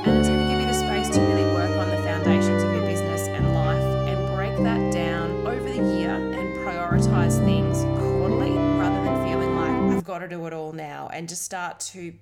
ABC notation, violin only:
X:1
M:3/4
L:1/8
Q:1/4=54
K:Cm
V:1 name="Violin"
^f2 e2 d2 | d2 c2 z2 | [K:C] d2 c B A2 |]